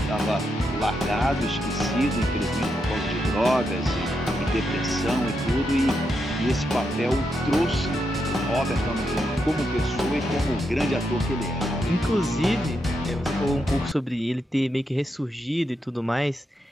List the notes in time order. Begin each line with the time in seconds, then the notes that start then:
Already playing: D3 F#3 A3 D4 F#4 A4
0.00 D2
0.18 D2 D3 F#3 A3 D4 F#4 A4, snare, closed hi-hat, tambourine
0.39 A2 D3 F#3 A3 D4 A4, closed hi-hat
0.59 E1 E2 B2 E3 G#3 B3 E4 G#4, kick, closed hi-hat
0.79 E1 F#4, closed hi-hat
1.00 E1 E3 B3 E4 G#4, snare, closed hi-hat, tambourine
1.20 F#1 F#2 C#3 F#3 A3 C#4 F#4, kick, closed hi-hat
1.31 snare
1.41 A1 F#3 A3 C#4 F#4 G#4, closed hi-hat
1.61 F#1, closed hi-hat
1.70 closed hi-hat
1.80 B1 F#2 C#3 F#3 A3 C#4, snare, closed hi-hat, tambourine
1.84 F#4
2.01 F#1 F#3 A3 C#4 A4, closed hi-hat
2.05 F#4
2.11 closed hi-hat
2.21 E1 E2 B2 E3 G#3 B3 G#4 B4, kick, closed hi-hat
2.25 E4
2.42 E1, closed hi-hat
2.52 closed hi-hat
2.62 E2 E3 G#3 B3 E4 A4, snare, closed hi-hat, tambourine
2.84 D2 D3 A3 D4 F#4, kick, crash
2.95 snare
3.05 A1 D3 A3 D4 F#4
3.25 D2, kick, closed hi-hat
3.45 D2 D3 A3 D4 F#4, snare, closed hi-hat, tambourine
3.65 D2 D3 A3 D4 F#4, closed hi-hat
3.85 E1 E2 B2 E3 G#3 B3 E4 G#4, kick, crash
4.05 E1 F#4, closed hi-hat
4.25 E1 E3 G#3 B3 E4 F#4, snare, closed hi-hat, tambourine
4.46 F#1 F#2 C#3 F#3 A3 C#4 F#4 G#4, kick, crash
4.67 A1 F#3 A3 C#4 F#4
4.88 F#1, closed hi-hat
4.98 closed hi-hat
5.07 B1 F#2 C#3 F#3 A3 C#4 F#4 A4, snare, closed hi-hat, tambourine
5.26 D2 F#3 A3 C#4 F#4 C#5, closed hi-hat
5.38 closed hi-hat
5.48 E1 E2 B2 E3 G#3 B3 E4 G#4 B4, kick, closed hi-hat
5.69 E1, closed hi-hat
5.79 closed hi-hat
5.88 E2 E3 G#3 B3 E4, snare, closed hi-hat, tambourine
6.09 D2 D3 A3 D4 F#4, kick, crash
6.20 snare
6.30 A1 D3 A3 D4 F#4
6.50 D2, kick, closed hi-hat
6.70 D2 D3 A3 D4 F#4, snare, closed hi-hat, tambourine
6.91 A2 D3 A3 D4 F#4, closed hi-hat
7.11 E1 E2 B2 E3 G#3 B3 E4 G#4, kick, closed hi-hat
7.32 E1 F#4, closed hi-hat
7.53 E1 E3 G#3 B3 E4, snare, closed hi-hat, tambourine
7.73 F#1 F#2 C#3 F#3 A3 C#4 F#4, kick, closed hi-hat
7.84 F#4, snare
7.93 A1 F#3 A3 C#4 F#4 A4, closed hi-hat
8.14 F#1, closed hi-hat
8.25 closed hi-hat
8.34 B1 F#2 C#3 F#3 A3 C#4 F#4, snare, closed hi-hat, tambourine
8.55 F#1 F#3 A3 C#4 F#4 G#4, closed hi-hat
8.65 closed hi-hat
8.76 E1 E2 B2 E3 G#3 B3 E4 F#4 G#4, kick, closed hi-hat
8.96 E1, closed hi-hat
9.06 G#4, closed hi-hat
9.17 C#2 E3 G#3 B3 E4, snare, closed hi-hat, tambourine
9.37 D2 D3 F#3 A3 D4 F#4, kick, closed hi-hat
9.48 snare, closed hi-hat
9.58 B1 B2 D#3 F#3 A3 B3 D#4 F#4, closed hi-hat
9.78 B1, kick, closed hi-hat
9.98 B1 B2 F#3 B3 D#4, snare, closed hi-hat, tambourine
10.17 D#2 B2 D#3 F#3 A3 B3 F#4, snare
10.21 D#4
10.30 snare
10.39 E1 E2, kick, closed hi-hat
10.59 E1 E2, closed hi-hat
10.80 A1 A2, snare, closed hi-hat
11.00 closed hi-hat
11.20 E1 E2, kick, closed hi-hat
11.41 closed hi-hat
11.61 snare, closed hi-hat
11.82 A#1 A#2, kick, closed hi-hat
12.02 kick, closed hi-hat
12.23 closed hi-hat
12.43 B1 B2, snare, closed hi-hat
12.64 E1 E2, closed hi-hat
12.84 E1 E2, kick, closed hi-hat
13.05 E1 E2, closed hi-hat
13.25 G1 G2, snare, closed hi-hat
13.47 E1 E2, closed hi-hat
13.67 E1 E2, kick, closed hi-hat, tambourine
13.88 E1 E2, closed hi-hat